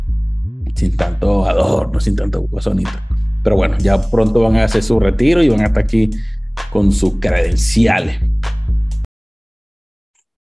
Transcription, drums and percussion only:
1.01 clap
2.87 clap
3.80 kick, closed hi-hat, crash
4.03 closed hi-hat
4.26 closed hi-hat
4.50 kick
4.73 clap, closed hi-hat
4.96 kick
5.19 closed hi-hat
5.43 closed hi-hat
5.50 closed hi-hat
5.58 closed hi-hat
5.66 kick, closed hi-hat
5.89 closed hi-hat
6.12 closed hi-hat
6.59 clap, closed hi-hat
6.82 kick
7.05 closed hi-hat
7.29 kick, closed hi-hat
7.36 closed hi-hat
7.44 closed hi-hat
7.52 kick, closed hi-hat
7.75 closed hi-hat
7.98 closed hi-hat
8.22 kick
8.45 clap, closed hi-hat
8.68 kick
8.91 closed hi-hat

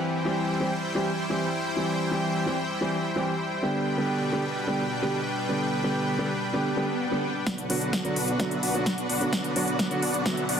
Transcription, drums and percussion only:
7.47 kick, snare, closed hi-hat
7.58 closed hi-hat
7.70 open hi-hat
7.82 closed hi-hat
7.93 kick, snare, closed hi-hat
8.05 closed hi-hat
8.16 open hi-hat
8.28 closed hi-hat
8.40 kick, snare, closed hi-hat
8.51 closed hi-hat
8.63 open hi-hat
8.75 closed hi-hat
8.86 kick, snare, closed hi-hat
8.98 closed hi-hat
9.10 open hi-hat
9.21 closed hi-hat
9.33 kick, snare, closed hi-hat
9.44 closed hi-hat
9.56 open hi-hat
9.68 closed hi-hat
9.79 kick, snare, closed hi-hat
9.91 closed hi-hat
10.03 open hi-hat
10.14 closed hi-hat
10.26 kick, snare, closed hi-hat
10.37 closed hi-hat
10.49 open hi-hat

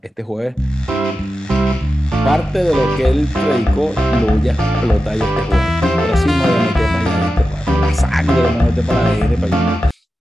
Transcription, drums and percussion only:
0.57 long guiro
0.88 short guiro
1.04 short guiro
1.19 long guiro
1.50 short guiro
1.66 short guiro
1.81 long guiro
2.12 short guiro
2.28 short guiro
2.43 long guiro
2.74 short guiro
2.89 short guiro
3.05 bombo low, bombo rim, long guiro
3.36 bombo rim, short guiro
3.51 bombo rim, short guiro
3.67 bombo low, bombo rim, long guiro
3.97 bombo rim, short guiro
4.13 bombo rim, short guiro
4.28 bombo low, bombo rim, long guiro
4.59 bombo rim, short guiro
4.75 bombo rim, short guiro
4.90 bombo low, bombo rim, long guiro
5.21 bombo rim, short guiro
5.36 bombo rim, short guiro
5.52 bombo low, bombo rim, high conga, long guiro
5.83 bombo rim, high conga, short guiro
5.98 bombo rim, short guiro
6.13 bombo low, bombo rim, high conga, long guiro
6.44 bombo rim, high conga, short guiro
6.59 bombo rim, short guiro
6.75 bombo low, bombo rim, high conga
7.06 bombo rim, high conga, short guiro
7.21 bombo rim, short guiro
7.36 bombo low, bombo rim, high conga, long guiro
7.67 bombo rim, high conga, short guiro
7.83 bombo rim, short guiro
7.98 bombo low, bombo rim, high conga, long guiro
8.29 bombo rim, high conga, short guiro
8.44 bombo rim, short guiro
8.60 bombo low, bombo rim, high conga, long guiro
8.90 bombo rim, high conga, short guiro
9.06 bombo rim, short guiro
9.21 bombo low, bombo rim, high conga, long guiro
9.52 bombo rim, high conga, short guiro
9.68 bombo rim, short guiro
9.83 bombo low, bombo rim, high conga, long guiro

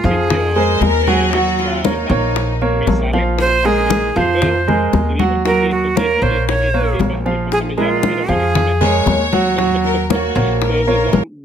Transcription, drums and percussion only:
0.05 high bongo, high conga
0.30 high bongo, high conga, low conga
0.56 high conga
0.82 high bongo, low bongo, high conga
1.07 high bongo, high conga
1.33 high bongo, high conga
1.59 high bongo, high conga
1.85 high bongo, high conga
2.11 high bongo
2.36 high bongo, high conga
2.62 high conga
2.87 high bongo, low bongo, high conga
3.13 high bongo, high conga
3.39 high bongo, high conga
3.65 high bongo, high conga
3.90 high bongo, high conga
4.16 high bongo, high conga
4.42 high bongo, high conga, low conga
4.68 high conga, low conga
4.93 high bongo, low bongo, high conga
5.19 high bongo, high conga
5.46 high bongo, high conga
5.71 high bongo, high conga
5.97 high bongo, high conga
6.23 high bongo
6.49 high bongo, high conga
6.74 high conga
7.00 high bongo, low bongo, high conga
7.26 high bongo, high conga
7.52 high bongo, high conga
7.77 high bongo, high conga
8.03 high bongo, high conga
8.29 high bongo, high conga
8.55 high bongo, high conga, low conga
8.81 high conga, low conga
9.07 high bongo, low bongo, high conga
9.33 high bongo, high conga
9.59 high bongo, high conga
9.84 high bongo, high conga
10.10 high bongo, high conga
10.36 high bongo
10.62 high bongo, high conga
10.88 high conga
11.13 high bongo, low bongo, high conga

